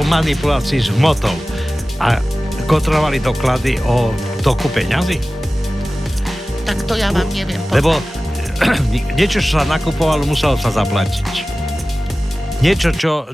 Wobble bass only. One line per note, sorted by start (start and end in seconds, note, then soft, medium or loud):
0.00 0.42 G1 loud
0.43 0.83 G1 loud
0.85 1.25 G2 loud
1.48 1.56 A1 loud
1.58 1.77 D2 loud
1.79 2.08 G1 loud
2.10 2.50 G1 loud
2.52 2.92 G1 loud
2.93 3.02 D2 loud
3.04 3.23 F1 loud
3.25 3.75 G1 loud
3.77 4.17 G1 loud
4.18 4.58 G2 loud
4.81 4.90 A1 loud
4.91 5.11 D2 loud
5.12 5.42 G1 loud
5.43 5.83 G1 loud
5.85 6.25 G1 loud
6.48 6.67 A1 loud
6.68 7.08 G1 loud
7.10 7.50 G1 loud
7.52 7.92 G2 loud
8.14 8.23 A1 loud
8.25 8.44 D2 loud
8.46 8.75 G1 loud
8.77 9.17 G1 loud
9.18 9.58 G1 loud
9.60 9.69 D2 loud
9.71 9.90 F1 loud
9.91 10.42 G1 loud
10.43 10.83 G1 loud
10.85 11.25 G2 loud
11.47 11.56 A1 loud
11.58 11.77 D2 loud
11.79 12.08 G1 loud
12.10 12.50 G1 loud
12.52 12.92 G1 loud
12.93 12.99 G1 loud